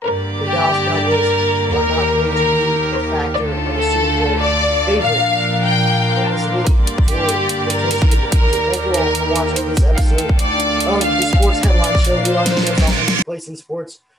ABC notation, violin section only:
X:1
M:4/4
L:1/8
Q:"Swing 16ths" 1/4=145
K:Gm
V:1 name="Violin section"
B2 G3 B3 | B3 B3 c2 | d2 A3 d3 | f3 g3 a2 |
B2 G3 B3 | B3 B3 c2 | f2 d3 f3 | d3 c3 B2 |]